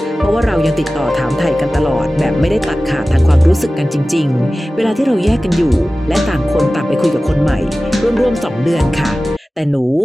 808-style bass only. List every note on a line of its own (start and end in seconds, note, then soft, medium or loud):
0.22 0.41 D#1 loud
0.42 1.70 G1 loud
1.75 2.40 D#1 loud
2.42 2.88 D#1 loud
2.87 3.06 G1 medium
3.07 3.49 D#2 loud
5.27 5.70 D#1 loud
5.72 6.56 A#1 loud
7.28 7.47 D#1 loud
7.48 8.33 D#1 loud
8.80 9.37 D#1 loud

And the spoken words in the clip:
เพราะว่าเรายังติดต่อถามไถ่กันตลอด แบบไม่ได้ตัดขาดทางความรู้สึกกันจริง ๆ เวลาที่เราแยกกันอยู่และต่างคนต่างไปคุยกับคนใหม่ร่วมๆสองเดือนค่ะแต่หนู